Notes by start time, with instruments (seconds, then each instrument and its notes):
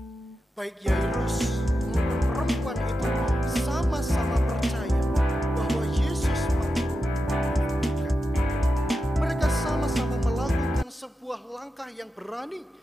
Already playing: clean electric guitar A3
0.86 fingered electric bass A1, clean electric guitar A2 E3 G3, tine electric piano C4 E4 G4, kick, closed hi-hat, shaker
0.90 clean electric guitar C4 E4, tine electric piano B4
1.01 closed hi-hat, shaker
1.14 fingered electric bass A1, closed hi-hat
1.28 closed hi-hat, shaker
1.41 fingered electric bass B1, snare, closed hi-hat, shaker
1.56 shaker
1.67 fingered electric bass A1, kick, closed hi-hat
1.81 closed hi-hat, shaker
1.94 fingered electric bass E2, clean electric guitar A2 E3 G3 C4 E4, kick, closed hi-hat, shaker
2.10 shaker
2.21 fingered electric bass C2, kick, closed hi-hat, shaker
2.35 closed hi-hat, shaker
2.48 snare, closed hi-hat, shaker
2.62 closed hi-hat, shaker
2.75 fingered electric bass G1, clean electric guitar G3 C4 E4, closed hi-hat
2.89 closed hi-hat, shaker
3.00 fingered electric bass A1, clean electric guitar A2 E3, tine electric piano B3 E4 G4, closed hi-hat
3.04 clean electric guitar G3 C4 E4, tine electric piano C4 B4, shaker
3.15 closed hi-hat, shaker
3.28 fingered electric bass A1, clean electric guitar C4 E4, kick, closed hi-hat
3.32 clean electric guitar G3
3.43 closed hi-hat, shaker
3.56 fingered electric bass B1, snare, closed hi-hat, shaker
3.71 shaker
3.82 fingered electric bass A1, kick, closed hi-hat
3.96 closed hi-hat, shaker
4.09 fingered electric bass E2, clean electric guitar A2 E3 G3 C4 E4, kick, closed hi-hat, shaker
4.23 shaker
4.35 fingered electric bass C2, kick, closed hi-hat, shaker
4.49 closed hi-hat, shaker
4.62 snare, closed hi-hat, shaker
4.76 closed hi-hat, shaker
4.89 fingered electric bass B1, tine electric piano C4 E4 G4 D5, kick, closed hi-hat
5.02 closed hi-hat, shaker
5.14 fingered electric bass C2, clean electric guitar C3, tine electric piano D4 E4 G4, kick, closed hi-hat, shaker
5.18 clean electric guitar G3 B3 E4, tine electric piano B4
5.29 closed hi-hat, shaker
5.42 fingered electric bass C2, closed hi-hat
5.56 closed hi-hat, shaker
5.69 fingered electric bass D2, snare, closed hi-hat, shaker
5.83 shaker
5.96 fingered electric bass C2, kick, closed hi-hat
6.09 closed hi-hat, shaker
6.22 fingered electric bass G1, clean electric guitar C3 G3 B3 E4, kick, closed hi-hat, shaker
6.37 shaker
6.48 fingered electric bass E1, kick, closed hi-hat, shaker
6.62 closed hi-hat, shaker
6.75 snare, closed hi-hat, shaker
6.89 closed hi-hat, shaker
7.02 fingered electric bass B1, clean electric guitar G3 B3 E4, closed hi-hat
7.15 closed hi-hat, shaker
7.28 fingered electric bass C2, clean electric guitar C3 G3 B3, tine electric piano D4 E4 G4, closed hi-hat, shaker
7.32 clean electric guitar E4, tine electric piano D5
7.43 closed hi-hat, shaker
7.55 fingered electric bass C2, clean electric guitar G3 B3 E4, kick, closed hi-hat
7.69 closed hi-hat, shaker
7.81 fingered electric bass D2, snare, closed hi-hat, shaker
7.96 snare, closed hi-hat, shaker
8.09 fingered electric bass C2, kick, closed hi-hat
8.22 closed hi-hat, shaker
8.34 fingered electric bass G1, clean electric guitar C3 G3 B3 E4, kick, closed hi-hat, shaker
8.50 closed hi-hat, shaker
8.62 fingered electric bass B1, tine electric piano B5, kick, closed hi-hat, shaker
8.76 tine electric piano A5, closed hi-hat, shaker
8.88 tine electric piano G5, muted fingered electric bass stroke, snare, closed hi-hat, shaker
9.03 fingered electric bass C2, closed hi-hat, shaker
9.15 fingered electric bass C3, tine electric piano E5, kick, closed hi-hat
9.30 closed hi-hat, shaker
9.41 fingered electric bass A1, clean electric guitar A2 E3 G3 C4, tine electric piano C4 E4 G4, kick, closed hi-hat, shaker
9.46 clean electric guitar E4, tine electric piano B4
9.56 closed hi-hat, shaker
9.69 fingered electric bass A1, closed hi-hat
9.83 closed hi-hat, shaker
9.94 fingered electric bass B1, snare, closed hi-hat, shaker
10.10 shaker
10.23 fingered electric bass A1, kick, closed hi-hat
10.36 closed hi-hat, shaker
10.48 fingered electric bass E2, clean electric guitar A2 E3 G3 C4 E4, kick, closed hi-hat, shaker
10.63 shaker
10.74 fingered electric bass C2, kick, closed hi-hat, shaker